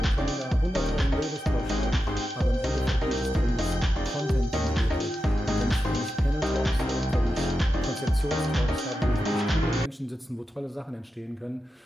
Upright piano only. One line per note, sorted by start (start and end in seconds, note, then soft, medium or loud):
0.18 0.32 F3 medium
0.18 0.32 C4 medium
0.18 0.32 D#4 medium
0.18 0.32 F4 medium
0.18 0.32 G#4 medium
0.18 0.32 D5 medium
0.75 1.01 D#3 medium
0.75 1.01 C#4 medium
0.75 1.01 D#4 medium
0.75 1.01 G4 medium
0.75 1.01 A#4 medium
0.75 1.01 D#5 loud
1.12 1.21 C#4 medium
1.12 1.21 D#4 medium
1.12 1.21 G4 medium
1.12 1.21 A#4 medium
1.12 1.21 D#5 loud
1.46 1.67 G#2 medium
1.46 1.67 C4 medium
1.46 1.67 D#4 medium
1.46 1.67 G4 medium
1.46 1.67 G#4 medium
1.46 1.67 D#5 medium
1.70 1.87 G#2 medium
1.70 1.87 C4 medium
1.70 1.87 D#4 medium
1.70 1.87 G4 medium
1.70 1.87 G#4 medium
1.70 1.87 D#5 medium
2.07 2.21 G#2 medium
2.07 2.21 C4 medium
2.07 2.21 D#4 medium
2.07 2.21 G4 medium
2.07 2.21 G#4 medium
2.07 2.21 C5 medium
2.64 2.90 C3 medium
2.64 2.90 C4 medium
2.64 2.90 D#4 medium
2.64 2.90 G4 medium
2.64 2.90 A#4 medium
2.64 2.90 D#5 loud
3.01 3.16 C3 loud
3.01 3.16 C4 medium
3.01 3.16 D#4 medium
3.01 3.16 G4 medium
3.01 3.16 A#4 medium
3.01 3.16 D#5 loud
3.35 3.56 F3 medium
3.35 3.56 C4 medium
3.35 3.56 D#4 medium
3.35 3.56 F4 medium
3.35 3.56 G#4 medium
3.35 3.56 D#5 medium
3.59 3.76 F3 medium
3.59 3.76 C4 medium
3.59 3.76 D#4 medium
3.59 3.76 F4 medium
3.59 3.76 G#4 medium
3.59 3.76 D#5 medium
3.96 4.10 F3 medium
3.96 4.10 C4 medium
3.96 4.10 D#4 medium
3.96 4.10 F4 medium
3.96 4.10 G#4 medium
3.96 4.10 D5 medium
4.53 4.79 D#3 medium
4.53 4.79 C#4 medium
4.53 4.79 D#4 medium
4.53 4.79 G4 medium
4.53 4.79 A#4 medium
4.53 4.79 D#5 loud
4.90 4.99 C#4 loud
4.90 4.99 D#4 medium
4.90 4.99 G4 medium
4.90 4.99 A#4 medium
4.90 4.99 D#5 loud
5.24 5.45 G#2 medium
5.24 5.45 C4 medium
5.24 5.45 D#4 medium
5.24 5.45 G4 medium
5.24 5.45 G#4 medium
5.24 5.45 D#5 medium
5.48 5.65 G#2 medium
5.48 5.65 C4 medium
5.48 5.65 D#4 medium
5.48 5.65 G4 medium
5.48 5.65 G#4 medium
5.48 5.65 D#5 medium
5.85 5.99 G#2 medium
5.85 5.99 C4 medium
5.85 5.99 D#4 medium
5.85 5.99 G4 medium
5.85 5.99 G#4 medium
5.85 5.99 C5 medium
6.42 6.68 C3 medium
6.42 6.68 C4 medium
6.42 6.68 D#4 medium
6.42 6.68 G4 medium
6.42 6.68 A#4 medium
6.42 6.68 D#5 loud
6.79 6.94 C3 medium
6.79 6.94 C4 medium
6.79 6.94 D#4 medium
6.79 6.94 G4 medium
6.79 6.94 A#4 medium
6.79 6.94 D#5 loud
7.13 7.34 F3 medium
7.13 7.34 C4 medium
7.13 7.34 D#4 medium
7.13 7.34 F4 medium
7.13 7.34 G#4 medium
7.13 7.34 D#5 medium
7.36 7.53 F3 medium
7.36 7.54 C4 medium
7.36 7.54 D#4 medium
7.36 7.53 F4 medium
7.36 7.54 G#4 medium
7.36 7.53 D#5 medium
7.74 7.88 F3 medium
7.74 7.88 C4 medium
7.74 7.88 D#4 medium
7.74 7.88 F4 medium
7.74 7.88 G#4 medium
7.74 7.88 D5 medium
8.31 8.56 D#3 medium
8.31 8.56 C#4 medium
8.31 8.56 D#4 medium
8.31 8.56 G4 medium
8.31 8.56 A#4 medium
8.31 8.56 D#5 loud
8.68 8.77 C#4 loud
8.68 8.77 D#4 medium
8.68 8.77 G4 medium
8.68 8.77 A#4 medium
8.68 8.77 D#5 loud
9.02 9.23 G#2 medium
9.02 9.23 C4 medium
9.02 9.23 D#4 medium
9.02 9.23 G4 medium
9.02 9.23 G#4 medium
9.02 9.23 D#5 medium
9.26 9.43 C4 medium
9.26 9.42 D#4 medium
9.26 9.43 G4 medium
9.26 9.43 G#4 medium
9.26 9.42 D#5 medium
9.63 9.77 A#2 medium
9.63 9.77 A#3 medium
9.63 9.77 D4 medium
9.63 9.77 F4 medium
9.63 9.77 G#4 medium
9.63 9.77 C5 medium